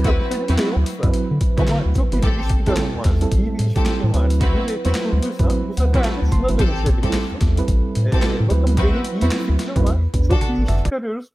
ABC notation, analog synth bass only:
X:1
M:4/4
L:1/16
Q:"Swing 16ths" 1/4=110
K:Ador
V:1 name="Analog synth bass" clef=bass
D,,2 z E,, z D,, z F,, z D, z D, D, D,, z ^G,,, | A,,,3 C,, z E,, E,,2 A,,, z A,, z2 A,, D,,2- | D,,2 z E,, z D,, z F,, z2 D,,2 z D,, G,,, ^G,,, | A,,,3 C,, z E,, E,,2 A,,, z A,, z2 A,, D,,2- |
D,,2 z E,, z D,, z F,, E,,2 E,,2 z A,,, G,,, ^G,,, |]